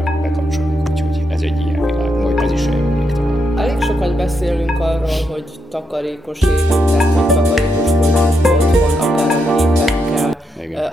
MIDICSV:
0, 0, Header, 1, 6, 480
1, 0, Start_track
1, 0, Tempo, 576923
1, 1502, Time_signature, 4, 2, 24, 8
1, 8595, End_track
2, 0, Start_track
2, 0, Title_t, "Nylon-string guitar"
2, 0, Program_c, 0, 24
2, 5350, Note_on_c, 0, 67, 92
2, 6033, Note_off_c, 0, 67, 0
2, 6071, Note_on_c, 0, 74, 110
2, 6753, Note_off_c, 0, 74, 0
2, 7027, Note_on_c, 0, 72, 100
2, 7091, Note_off_c, 0, 72, 0
2, 7269, Note_on_c, 0, 70, 111
2, 8595, Note_off_c, 0, 70, 0
2, 8595, End_track
3, 0, Start_track
3, 0, Title_t, "Tine electric piano"
3, 0, Program_c, 1, 4
3, 0, Note_on_c, 1, 62, 65
3, 0, Note_on_c, 1, 65, 55
3, 0, Note_on_c, 1, 67, 52
3, 0, Note_on_c, 1, 70, 67
3, 1465, Note_off_c, 1, 62, 0
3, 1473, Note_off_c, 1, 65, 0
3, 1478, Note_on_c, 1, 62, 60
3, 1483, Note_off_c, 1, 67, 0
3, 1492, Note_off_c, 1, 70, 0
3, 1495, Note_on_c, 1, 65, 58
3, 1512, Note_on_c, 1, 68, 59
3, 1528, Note_on_c, 1, 72, 68
3, 5304, Note_off_c, 1, 62, 0
3, 5312, Note_off_c, 1, 65, 0
3, 5321, Note_off_c, 1, 68, 0
3, 5329, Note_off_c, 1, 72, 0
3, 5567, Note_on_c, 1, 58, 82
3, 5578, Note_on_c, 1, 62, 83
3, 5586, Note_on_c, 1, 65, 82
3, 5594, Note_on_c, 1, 67, 96
3, 5916, Note_off_c, 1, 58, 0
3, 5921, Note_off_c, 1, 62, 0
3, 5925, Note_off_c, 1, 65, 0
3, 5929, Note_off_c, 1, 67, 0
3, 5948, Note_on_c, 1, 58, 83
3, 5957, Note_on_c, 1, 62, 82
3, 5965, Note_on_c, 1, 65, 77
3, 5975, Note_on_c, 1, 67, 93
3, 6272, Note_off_c, 1, 58, 0
3, 6277, Note_off_c, 1, 62, 0
3, 6281, Note_off_c, 1, 65, 0
3, 6286, Note_off_c, 1, 67, 0
3, 6292, Note_on_c, 1, 58, 78
3, 6300, Note_on_c, 1, 62, 69
3, 6306, Note_on_c, 1, 65, 70
3, 6317, Note_on_c, 1, 67, 85
3, 6751, Note_off_c, 1, 58, 0
3, 6755, Note_off_c, 1, 62, 0
3, 6758, Note_off_c, 1, 65, 0
3, 6764, Note_off_c, 1, 67, 0
3, 6771, Note_on_c, 1, 58, 89
3, 6780, Note_on_c, 1, 62, 83
3, 6788, Note_on_c, 1, 65, 86
3, 6798, Note_on_c, 1, 67, 93
3, 6895, Note_off_c, 1, 58, 0
3, 6899, Note_off_c, 1, 62, 0
3, 6903, Note_off_c, 1, 65, 0
3, 6908, Note_off_c, 1, 67, 0
3, 7148, Note_on_c, 1, 58, 91
3, 7156, Note_on_c, 1, 62, 80
3, 7165, Note_on_c, 1, 65, 82
3, 7173, Note_on_c, 1, 67, 92
3, 7245, Note_off_c, 1, 58, 0
3, 7249, Note_off_c, 1, 62, 0
3, 7254, Note_off_c, 1, 65, 0
3, 7258, Note_off_c, 1, 67, 0
3, 7493, Note_on_c, 1, 58, 85
3, 7504, Note_on_c, 1, 62, 79
3, 7512, Note_on_c, 1, 65, 78
3, 7521, Note_on_c, 1, 67, 96
3, 7839, Note_off_c, 1, 58, 0
3, 7845, Note_off_c, 1, 62, 0
3, 7849, Note_off_c, 1, 65, 0
3, 7853, Note_off_c, 1, 67, 0
3, 7870, Note_on_c, 1, 58, 86
3, 7879, Note_on_c, 1, 62, 82
3, 7888, Note_on_c, 1, 65, 77
3, 7898, Note_on_c, 1, 67, 91
3, 8193, Note_off_c, 1, 58, 0
3, 8198, Note_off_c, 1, 62, 0
3, 8202, Note_off_c, 1, 65, 0
3, 8207, Note_off_c, 1, 67, 0
3, 8213, Note_on_c, 1, 58, 77
3, 8221, Note_on_c, 1, 62, 76
3, 8230, Note_on_c, 1, 65, 69
3, 8237, Note_on_c, 1, 67, 88
3, 8595, Note_off_c, 1, 58, 0
3, 8595, Note_off_c, 1, 62, 0
3, 8595, Note_off_c, 1, 65, 0
3, 8595, Note_off_c, 1, 67, 0
3, 8595, End_track
4, 0, Start_track
4, 0, Title_t, "Analog synth pad"
4, 0, Program_c, 2, 89
4, 0, Note_on_c, 2, 51, 72
4, 0, Note_on_c, 2, 62, 65
4, 0, Note_on_c, 2, 67, 75
4, 1468, Note_off_c, 2, 51, 0
4, 1469, Note_off_c, 2, 67, 0
4, 1470, Note_off_c, 2, 62, 0
4, 1488, Note_on_c, 2, 50, 69
4, 1491, Note_on_c, 2, 58, 63
4, 1491, Note_on_c, 2, 68, 82
4, 4346, Note_off_c, 2, 50, 0
4, 4347, Note_off_c, 2, 58, 0
4, 4347, Note_off_c, 2, 68, 0
4, 5347, Note_on_c, 2, 67, 82
4, 5348, Note_on_c, 2, 51, 84
4, 5349, Note_on_c, 2, 62, 74
4, 8595, Note_off_c, 2, 51, 0
4, 8595, Note_off_c, 2, 62, 0
4, 8595, Note_off_c, 2, 67, 0
4, 8595, End_track
5, 0, Start_track
5, 0, Title_t, "Sub bass"
5, 0, Program_c, 3, 38
5, 0, Note_on_c, 3, 39, 88
5, 1479, Note_off_c, 3, 39, 0
5, 1496, Note_on_c, 3, 34, 87
5, 4379, Note_off_c, 3, 34, 0
5, 5340, Note_on_c, 3, 39, 104
5, 5997, Note_off_c, 3, 39, 0
5, 6059, Note_on_c, 3, 39, 91
5, 6220, Note_off_c, 3, 39, 0
5, 6302, Note_on_c, 3, 43, 79
5, 6462, Note_off_c, 3, 43, 0
5, 6543, Note_on_c, 3, 39, 94
5, 7438, Note_off_c, 3, 39, 0
5, 7981, Note_on_c, 3, 39, 95
5, 8141, Note_off_c, 3, 39, 0
5, 8595, End_track
6, 0, Start_track
6, 0, Title_t, "Drums"
6, 56, Note_on_c, 9, 77, 47
6, 140, Note_off_c, 9, 77, 0
6, 1979, Note_on_c, 9, 77, 51
6, 2062, Note_off_c, 9, 77, 0
6, 3178, Note_on_c, 9, 77, 53
6, 3262, Note_off_c, 9, 77, 0
6, 3901, Note_on_c, 9, 77, 51
6, 3984, Note_off_c, 9, 77, 0
6, 5334, Note_on_c, 9, 46, 73
6, 5340, Note_on_c, 9, 36, 116
6, 5352, Note_on_c, 9, 82, 63
6, 5417, Note_off_c, 9, 46, 0
6, 5423, Note_off_c, 9, 36, 0
6, 5435, Note_off_c, 9, 82, 0
6, 5471, Note_on_c, 9, 46, 52
6, 5472, Note_on_c, 9, 82, 43
6, 5555, Note_off_c, 9, 46, 0
6, 5556, Note_off_c, 9, 82, 0
6, 5589, Note_on_c, 9, 82, 81
6, 5672, Note_off_c, 9, 82, 0
6, 5720, Note_on_c, 9, 46, 61
6, 5723, Note_on_c, 9, 82, 49
6, 5804, Note_off_c, 9, 46, 0
6, 5807, Note_off_c, 9, 82, 0
6, 5822, Note_on_c, 9, 46, 70
6, 5825, Note_on_c, 9, 77, 58
6, 5828, Note_on_c, 9, 82, 55
6, 5905, Note_off_c, 9, 46, 0
6, 5909, Note_off_c, 9, 77, 0
6, 5911, Note_off_c, 9, 82, 0
6, 6070, Note_on_c, 9, 82, 79
6, 6153, Note_off_c, 9, 82, 0
6, 6196, Note_on_c, 9, 46, 57
6, 6201, Note_on_c, 9, 82, 50
6, 6279, Note_off_c, 9, 46, 0
6, 6284, Note_off_c, 9, 82, 0
6, 6300, Note_on_c, 9, 46, 71
6, 6302, Note_on_c, 9, 36, 108
6, 6304, Note_on_c, 9, 26, 81
6, 6308, Note_on_c, 9, 82, 59
6, 6383, Note_off_c, 9, 46, 0
6, 6385, Note_off_c, 9, 36, 0
6, 6387, Note_off_c, 9, 26, 0
6, 6391, Note_off_c, 9, 82, 0
6, 6428, Note_on_c, 9, 46, 50
6, 6511, Note_off_c, 9, 46, 0
6, 6550, Note_on_c, 9, 82, 90
6, 6634, Note_off_c, 9, 82, 0
6, 6680, Note_on_c, 9, 46, 58
6, 6680, Note_on_c, 9, 82, 46
6, 6763, Note_off_c, 9, 46, 0
6, 6763, Note_off_c, 9, 82, 0
6, 6787, Note_on_c, 9, 46, 77
6, 6791, Note_on_c, 9, 82, 60
6, 6871, Note_off_c, 9, 46, 0
6, 6874, Note_off_c, 9, 82, 0
6, 6920, Note_on_c, 9, 46, 45
6, 6920, Note_on_c, 9, 82, 47
6, 7004, Note_off_c, 9, 46, 0
6, 7004, Note_off_c, 9, 82, 0
6, 7030, Note_on_c, 9, 77, 54
6, 7030, Note_on_c, 9, 82, 77
6, 7113, Note_off_c, 9, 77, 0
6, 7113, Note_off_c, 9, 82, 0
6, 7155, Note_on_c, 9, 46, 65
6, 7161, Note_on_c, 9, 82, 53
6, 7238, Note_off_c, 9, 46, 0
6, 7244, Note_off_c, 9, 82, 0
6, 7262, Note_on_c, 9, 36, 118
6, 7267, Note_on_c, 9, 82, 56
6, 7270, Note_on_c, 9, 46, 77
6, 7345, Note_off_c, 9, 36, 0
6, 7351, Note_off_c, 9, 82, 0
6, 7354, Note_off_c, 9, 46, 0
6, 7392, Note_on_c, 9, 46, 49
6, 7399, Note_on_c, 9, 82, 45
6, 7475, Note_off_c, 9, 46, 0
6, 7482, Note_off_c, 9, 82, 0
6, 7503, Note_on_c, 9, 82, 88
6, 7586, Note_off_c, 9, 82, 0
6, 7636, Note_on_c, 9, 46, 59
6, 7637, Note_on_c, 9, 82, 49
6, 7719, Note_off_c, 9, 46, 0
6, 7721, Note_off_c, 9, 82, 0
6, 7737, Note_on_c, 9, 46, 66
6, 7738, Note_on_c, 9, 77, 58
6, 7747, Note_on_c, 9, 82, 57
6, 7820, Note_off_c, 9, 46, 0
6, 7821, Note_off_c, 9, 77, 0
6, 7830, Note_off_c, 9, 82, 0
6, 7978, Note_on_c, 9, 82, 93
6, 8061, Note_off_c, 9, 82, 0
6, 8116, Note_on_c, 9, 46, 65
6, 8125, Note_on_c, 9, 82, 51
6, 8200, Note_off_c, 9, 46, 0
6, 8208, Note_off_c, 9, 82, 0
6, 8221, Note_on_c, 9, 36, 117
6, 8222, Note_on_c, 9, 82, 57
6, 8223, Note_on_c, 9, 26, 86
6, 8304, Note_off_c, 9, 36, 0
6, 8305, Note_off_c, 9, 82, 0
6, 8306, Note_off_c, 9, 26, 0
6, 8351, Note_on_c, 9, 46, 49
6, 8435, Note_off_c, 9, 46, 0
6, 8465, Note_on_c, 9, 82, 100
6, 8548, Note_off_c, 9, 82, 0
6, 8595, End_track
0, 0, End_of_file